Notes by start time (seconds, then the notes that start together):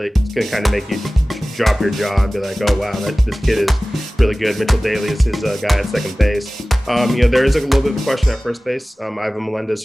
0.15 kick, closed hi-hat, high conga
0.30 closed hi-hat
0.40 open hi-hat, high bongo
0.54 closed hi-hat, high conga
0.66 kick, clap, closed hi-hat
0.80 closed hi-hat
0.91 open hi-hat, high bongo, high conga
1.05 cross-stick, closed hi-hat, low conga
1.16 kick, closed hi-hat
1.30 cross-stick, closed hi-hat, high bongo, high conga
1.41 open hi-hat, low conga
1.55 closed hi-hat
1.67 kick, clap, closed hi-hat
1.80 closed hi-hat, high bongo, high conga
1.92 open hi-hat, low conga
2.06 closed hi-hat
2.17 kick, closed hi-hat, high bongo, high conga
2.31 closed hi-hat
2.44 open hi-hat
2.56 closed hi-hat, high conga
2.68 kick, clap, closed hi-hat, high bongo
2.82 closed hi-hat
2.93 open hi-hat, high conga
3.06 cross-stick, closed hi-hat, high bongo, low conga
3.19 kick, closed hi-hat
3.31 cross-stick, closed hi-hat, high conga
3.43 kick, open hi-hat, low conga
3.57 closed hi-hat, high bongo
3.69 kick, clap, closed hi-hat
3.82 closed hi-hat, high conga
3.94 open hi-hat, high bongo, low conga
4.08 closed hi-hat
4.19 kick, closed hi-hat, high conga
4.33 closed hi-hat
4.45 open hi-hat, high bongo
4.58 closed hi-hat, high conga
4.69 kick, clap, closed hi-hat
4.82 closed hi-hat, high bongo
4.95 open hi-hat, high conga
5.08 cross-stick, closed hi-hat, low conga
5.20 kick, closed hi-hat
5.33 cross-stick, closed hi-hat, high bongo, high conga
5.45 open hi-hat, low conga
5.59 closed hi-hat
5.70 kick, clap, closed hi-hat, high bongo
5.83 closed hi-hat, high conga
5.95 open hi-hat, low conga
6.09 closed hi-hat
6.21 kick, closed hi-hat, high bongo, high conga
6.35 closed hi-hat
6.45 open hi-hat
6.59 closed hi-hat, high bongo, high conga
6.71 kick, clap, closed hi-hat
6.85 closed hi-hat
6.96 open hi-hat, high conga
7.10 cross-stick, closed hi-hat, high bongo, low conga
7.22 kick, closed hi-hat
7.35 cross-stick, closed hi-hat, high conga
7.47 kick, open hi-hat, high bongo, low conga
7.60 closed hi-hat
7.73 kick, clap, closed hi-hat
7.85 closed hi-hat, high conga
7.97 open hi-hat, high bongo, low conga
8.11 closed hi-hat
8.23 kick, splash